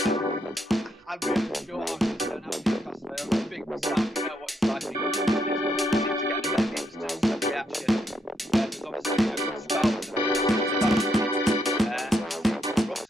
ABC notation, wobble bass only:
X:1
M:4/4
L:1/16
Q:"Swing 16ths" 1/4=92
K:Em
V:1 name="Wobble bass" clef=bass
E,,,3 z4 D,,3 E,,2 D,, E,,,3 | E,,,3 E,,,3 D,,2 z4 G,,,4 | E,,,3 z4 D,,3 E,,2 D,, E,,,3 | E,,,3 E,,,3 D,,2 D,,3 D,, G,,,4 |
E,,,3 z4 D,,3 E,,2 D,, E,,,3 |]